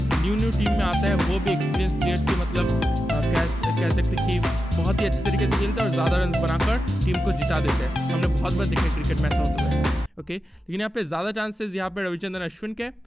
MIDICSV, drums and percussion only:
0, 0, Header, 1, 2, 480
1, 0, Start_track
1, 0, Tempo, 540541
1, 587, Time_signature, 4, 2, 24, 8
1, 8935, End_track
2, 0, Start_track
2, 0, Title_t, "Drums"
2, 106, Note_on_c, 9, 39, 125
2, 107, Note_on_c, 9, 42, 80
2, 107, Note_on_c, 9, 82, 76
2, 108, Note_on_c, 9, 36, 121
2, 112, Note_on_c, 9, 38, 103
2, 195, Note_off_c, 9, 39, 0
2, 196, Note_off_c, 9, 42, 0
2, 196, Note_off_c, 9, 82, 0
2, 197, Note_off_c, 9, 36, 0
2, 200, Note_off_c, 9, 38, 0
2, 223, Note_on_c, 9, 82, 60
2, 312, Note_off_c, 9, 82, 0
2, 345, Note_on_c, 9, 46, 73
2, 345, Note_on_c, 9, 82, 52
2, 434, Note_off_c, 9, 46, 0
2, 434, Note_off_c, 9, 82, 0
2, 463, Note_on_c, 9, 82, 66
2, 552, Note_off_c, 9, 82, 0
2, 584, Note_on_c, 9, 42, 81
2, 584, Note_on_c, 9, 82, 75
2, 586, Note_on_c, 9, 36, 110
2, 673, Note_off_c, 9, 42, 0
2, 673, Note_off_c, 9, 82, 0
2, 675, Note_off_c, 9, 36, 0
2, 704, Note_on_c, 9, 82, 65
2, 793, Note_off_c, 9, 82, 0
2, 825, Note_on_c, 9, 46, 76
2, 825, Note_on_c, 9, 82, 56
2, 914, Note_off_c, 9, 46, 0
2, 914, Note_off_c, 9, 82, 0
2, 944, Note_on_c, 9, 82, 76
2, 1032, Note_off_c, 9, 82, 0
2, 1066, Note_on_c, 9, 39, 116
2, 1066, Note_on_c, 9, 42, 67
2, 1066, Note_on_c, 9, 82, 66
2, 1069, Note_on_c, 9, 36, 113
2, 1072, Note_on_c, 9, 38, 97
2, 1155, Note_off_c, 9, 39, 0
2, 1155, Note_off_c, 9, 42, 0
2, 1155, Note_off_c, 9, 82, 0
2, 1157, Note_off_c, 9, 36, 0
2, 1161, Note_off_c, 9, 38, 0
2, 1188, Note_on_c, 9, 82, 52
2, 1277, Note_off_c, 9, 82, 0
2, 1305, Note_on_c, 9, 46, 67
2, 1305, Note_on_c, 9, 82, 48
2, 1394, Note_off_c, 9, 46, 0
2, 1394, Note_off_c, 9, 82, 0
2, 1428, Note_on_c, 9, 82, 87
2, 1517, Note_off_c, 9, 82, 0
2, 1546, Note_on_c, 9, 42, 84
2, 1546, Note_on_c, 9, 82, 80
2, 1547, Note_on_c, 9, 36, 125
2, 1635, Note_off_c, 9, 42, 0
2, 1635, Note_off_c, 9, 82, 0
2, 1636, Note_off_c, 9, 36, 0
2, 1670, Note_on_c, 9, 82, 64
2, 1759, Note_off_c, 9, 82, 0
2, 1785, Note_on_c, 9, 46, 69
2, 1785, Note_on_c, 9, 82, 51
2, 1874, Note_off_c, 9, 46, 0
2, 1874, Note_off_c, 9, 82, 0
2, 1909, Note_on_c, 9, 82, 82
2, 1998, Note_off_c, 9, 82, 0
2, 2028, Note_on_c, 9, 39, 127
2, 2029, Note_on_c, 9, 42, 78
2, 2029, Note_on_c, 9, 82, 79
2, 2030, Note_on_c, 9, 36, 120
2, 2034, Note_on_c, 9, 38, 101
2, 2117, Note_off_c, 9, 39, 0
2, 2118, Note_off_c, 9, 42, 0
2, 2118, Note_off_c, 9, 82, 0
2, 2119, Note_off_c, 9, 36, 0
2, 2122, Note_off_c, 9, 38, 0
2, 2145, Note_on_c, 9, 82, 57
2, 2233, Note_off_c, 9, 82, 0
2, 2266, Note_on_c, 9, 46, 74
2, 2266, Note_on_c, 9, 82, 52
2, 2355, Note_off_c, 9, 46, 0
2, 2355, Note_off_c, 9, 82, 0
2, 2385, Note_on_c, 9, 82, 65
2, 2474, Note_off_c, 9, 82, 0
2, 2508, Note_on_c, 9, 36, 118
2, 2508, Note_on_c, 9, 42, 77
2, 2508, Note_on_c, 9, 82, 76
2, 2596, Note_off_c, 9, 42, 0
2, 2596, Note_off_c, 9, 82, 0
2, 2597, Note_off_c, 9, 36, 0
2, 2627, Note_on_c, 9, 82, 65
2, 2716, Note_off_c, 9, 82, 0
2, 2746, Note_on_c, 9, 46, 76
2, 2746, Note_on_c, 9, 82, 56
2, 2835, Note_off_c, 9, 46, 0
2, 2835, Note_off_c, 9, 82, 0
2, 2865, Note_on_c, 9, 82, 74
2, 2954, Note_off_c, 9, 82, 0
2, 2985, Note_on_c, 9, 39, 118
2, 2985, Note_on_c, 9, 42, 67
2, 2985, Note_on_c, 9, 82, 68
2, 2989, Note_on_c, 9, 36, 109
2, 2991, Note_on_c, 9, 38, 90
2, 3074, Note_off_c, 9, 39, 0
2, 3074, Note_off_c, 9, 42, 0
2, 3074, Note_off_c, 9, 82, 0
2, 3078, Note_off_c, 9, 36, 0
2, 3080, Note_off_c, 9, 38, 0
2, 3108, Note_on_c, 9, 82, 53
2, 3197, Note_off_c, 9, 82, 0
2, 3224, Note_on_c, 9, 46, 71
2, 3224, Note_on_c, 9, 82, 51
2, 3313, Note_off_c, 9, 46, 0
2, 3313, Note_off_c, 9, 82, 0
2, 3347, Note_on_c, 9, 82, 82
2, 3436, Note_off_c, 9, 82, 0
2, 3464, Note_on_c, 9, 42, 78
2, 3464, Note_on_c, 9, 82, 80
2, 3467, Note_on_c, 9, 36, 125
2, 3553, Note_off_c, 9, 42, 0
2, 3553, Note_off_c, 9, 82, 0
2, 3556, Note_off_c, 9, 36, 0
2, 3588, Note_on_c, 9, 82, 59
2, 3677, Note_off_c, 9, 82, 0
2, 3706, Note_on_c, 9, 46, 69
2, 3706, Note_on_c, 9, 82, 51
2, 3795, Note_off_c, 9, 46, 0
2, 3795, Note_off_c, 9, 82, 0
2, 3828, Note_on_c, 9, 82, 83
2, 3917, Note_off_c, 9, 82, 0
2, 3946, Note_on_c, 9, 39, 127
2, 3947, Note_on_c, 9, 42, 81
2, 3947, Note_on_c, 9, 82, 80
2, 3949, Note_on_c, 9, 36, 120
2, 3952, Note_on_c, 9, 38, 102
2, 4035, Note_off_c, 9, 39, 0
2, 4036, Note_off_c, 9, 42, 0
2, 4036, Note_off_c, 9, 82, 0
2, 4038, Note_off_c, 9, 36, 0
2, 4041, Note_off_c, 9, 38, 0
2, 4063, Note_on_c, 9, 82, 59
2, 4152, Note_off_c, 9, 82, 0
2, 4185, Note_on_c, 9, 46, 70
2, 4185, Note_on_c, 9, 82, 52
2, 4274, Note_off_c, 9, 46, 0
2, 4274, Note_off_c, 9, 82, 0
2, 4306, Note_on_c, 9, 82, 64
2, 4395, Note_off_c, 9, 82, 0
2, 4427, Note_on_c, 9, 36, 112
2, 4427, Note_on_c, 9, 42, 77
2, 4427, Note_on_c, 9, 82, 79
2, 4516, Note_off_c, 9, 36, 0
2, 4516, Note_off_c, 9, 42, 0
2, 4516, Note_off_c, 9, 82, 0
2, 4546, Note_on_c, 9, 82, 63
2, 4635, Note_off_c, 9, 82, 0
2, 4665, Note_on_c, 9, 46, 80
2, 4665, Note_on_c, 9, 82, 55
2, 4754, Note_off_c, 9, 46, 0
2, 4754, Note_off_c, 9, 82, 0
2, 4785, Note_on_c, 9, 82, 76
2, 4874, Note_off_c, 9, 82, 0
2, 4907, Note_on_c, 9, 39, 118
2, 4907, Note_on_c, 9, 42, 65
2, 4907, Note_on_c, 9, 82, 67
2, 4909, Note_on_c, 9, 36, 113
2, 4913, Note_on_c, 9, 38, 97
2, 4996, Note_off_c, 9, 39, 0
2, 4996, Note_off_c, 9, 42, 0
2, 4996, Note_off_c, 9, 82, 0
2, 4997, Note_off_c, 9, 36, 0
2, 5002, Note_off_c, 9, 38, 0
2, 5028, Note_on_c, 9, 82, 54
2, 5117, Note_off_c, 9, 82, 0
2, 5145, Note_on_c, 9, 46, 69
2, 5145, Note_on_c, 9, 82, 49
2, 5234, Note_off_c, 9, 46, 0
2, 5234, Note_off_c, 9, 82, 0
2, 5268, Note_on_c, 9, 82, 80
2, 5357, Note_off_c, 9, 82, 0
2, 5385, Note_on_c, 9, 42, 77
2, 5385, Note_on_c, 9, 82, 81
2, 5386, Note_on_c, 9, 36, 127
2, 5474, Note_off_c, 9, 42, 0
2, 5474, Note_off_c, 9, 82, 0
2, 5475, Note_off_c, 9, 36, 0
2, 5508, Note_on_c, 9, 82, 60
2, 5597, Note_off_c, 9, 82, 0
2, 5626, Note_on_c, 9, 46, 68
2, 5626, Note_on_c, 9, 82, 50
2, 5715, Note_off_c, 9, 46, 0
2, 5715, Note_off_c, 9, 82, 0
2, 5749, Note_on_c, 9, 82, 82
2, 5838, Note_off_c, 9, 82, 0
2, 5869, Note_on_c, 9, 39, 127
2, 5870, Note_on_c, 9, 36, 122
2, 5870, Note_on_c, 9, 42, 79
2, 5870, Note_on_c, 9, 82, 80
2, 5875, Note_on_c, 9, 38, 102
2, 5958, Note_off_c, 9, 36, 0
2, 5958, Note_off_c, 9, 39, 0
2, 5959, Note_off_c, 9, 42, 0
2, 5959, Note_off_c, 9, 82, 0
2, 5964, Note_off_c, 9, 38, 0
2, 5985, Note_on_c, 9, 82, 58
2, 6073, Note_off_c, 9, 82, 0
2, 6106, Note_on_c, 9, 46, 75
2, 6106, Note_on_c, 9, 82, 52
2, 6194, Note_off_c, 9, 46, 0
2, 6194, Note_off_c, 9, 82, 0
2, 6227, Note_on_c, 9, 82, 68
2, 6316, Note_off_c, 9, 82, 0
2, 6347, Note_on_c, 9, 36, 112
2, 6347, Note_on_c, 9, 42, 73
2, 6347, Note_on_c, 9, 82, 73
2, 6436, Note_off_c, 9, 36, 0
2, 6436, Note_off_c, 9, 42, 0
2, 6436, Note_off_c, 9, 82, 0
2, 6467, Note_on_c, 9, 82, 65
2, 6556, Note_off_c, 9, 82, 0
2, 6585, Note_on_c, 9, 46, 78
2, 6585, Note_on_c, 9, 82, 57
2, 6674, Note_off_c, 9, 46, 0
2, 6674, Note_off_c, 9, 82, 0
2, 6708, Note_on_c, 9, 82, 74
2, 6796, Note_off_c, 9, 82, 0
2, 6828, Note_on_c, 9, 39, 119
2, 6828, Note_on_c, 9, 42, 62
2, 6828, Note_on_c, 9, 82, 66
2, 6829, Note_on_c, 9, 36, 120
2, 6834, Note_on_c, 9, 38, 94
2, 6917, Note_off_c, 9, 39, 0
2, 6917, Note_off_c, 9, 42, 0
2, 6917, Note_off_c, 9, 82, 0
2, 6918, Note_off_c, 9, 36, 0
2, 6923, Note_off_c, 9, 38, 0
2, 6951, Note_on_c, 9, 82, 52
2, 7039, Note_off_c, 9, 82, 0
2, 7065, Note_on_c, 9, 46, 70
2, 7065, Note_on_c, 9, 82, 46
2, 7154, Note_off_c, 9, 46, 0
2, 7154, Note_off_c, 9, 82, 0
2, 7189, Note_on_c, 9, 82, 80
2, 7278, Note_off_c, 9, 82, 0
2, 7307, Note_on_c, 9, 36, 123
2, 7307, Note_on_c, 9, 42, 82
2, 7307, Note_on_c, 9, 82, 79
2, 7396, Note_off_c, 9, 36, 0
2, 7396, Note_off_c, 9, 42, 0
2, 7396, Note_off_c, 9, 82, 0
2, 7430, Note_on_c, 9, 82, 60
2, 7518, Note_off_c, 9, 82, 0
2, 7547, Note_on_c, 9, 46, 74
2, 7547, Note_on_c, 9, 82, 49
2, 7635, Note_off_c, 9, 46, 0
2, 7635, Note_off_c, 9, 82, 0
2, 7670, Note_on_c, 9, 82, 88
2, 7758, Note_off_c, 9, 82, 0
2, 7789, Note_on_c, 9, 39, 122
2, 7790, Note_on_c, 9, 36, 115
2, 7790, Note_on_c, 9, 42, 80
2, 7790, Note_on_c, 9, 82, 82
2, 7795, Note_on_c, 9, 38, 102
2, 7878, Note_off_c, 9, 39, 0
2, 7879, Note_off_c, 9, 36, 0
2, 7879, Note_off_c, 9, 42, 0
2, 7879, Note_off_c, 9, 82, 0
2, 7884, Note_off_c, 9, 38, 0
2, 7907, Note_on_c, 9, 82, 60
2, 7995, Note_off_c, 9, 82, 0
2, 8028, Note_on_c, 9, 46, 71
2, 8028, Note_on_c, 9, 82, 51
2, 8117, Note_off_c, 9, 46, 0
2, 8117, Note_off_c, 9, 82, 0
2, 8146, Note_on_c, 9, 82, 67
2, 8235, Note_off_c, 9, 82, 0
2, 8268, Note_on_c, 9, 36, 115
2, 8269, Note_on_c, 9, 42, 79
2, 8269, Note_on_c, 9, 82, 76
2, 8357, Note_off_c, 9, 36, 0
2, 8357, Note_off_c, 9, 42, 0
2, 8357, Note_off_c, 9, 82, 0
2, 8388, Note_on_c, 9, 82, 65
2, 8477, Note_off_c, 9, 82, 0
2, 8506, Note_on_c, 9, 46, 78
2, 8506, Note_on_c, 9, 82, 58
2, 8595, Note_off_c, 9, 46, 0
2, 8595, Note_off_c, 9, 82, 0
2, 8627, Note_on_c, 9, 82, 75
2, 8715, Note_off_c, 9, 82, 0
2, 8748, Note_on_c, 9, 39, 118
2, 8748, Note_on_c, 9, 42, 66
2, 8748, Note_on_c, 9, 82, 63
2, 8749, Note_on_c, 9, 36, 117
2, 8754, Note_on_c, 9, 38, 99
2, 8837, Note_off_c, 9, 39, 0
2, 8837, Note_off_c, 9, 42, 0
2, 8837, Note_off_c, 9, 82, 0
2, 8838, Note_off_c, 9, 36, 0
2, 8843, Note_off_c, 9, 38, 0
2, 8869, Note_on_c, 9, 82, 53
2, 8935, Note_off_c, 9, 82, 0
2, 8935, End_track
0, 0, End_of_file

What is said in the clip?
न्यू न्यू टीम में आता है वो भी एक्सपीरियंस प्लेयर्स की मतलब आ, कह कह सकते कि बहुत ही अच्छी तरीके से खेलते हैं और ज़्यादा रन बनाकर टीम को जिता देते हैं। हमने बहुत बार देखा है क्रिकेट में ऐसा होते हुए ओके लेकिन यहाँ पे ज़्यादा चांसेस यहाँ पे रविचंद्रन अश्विन के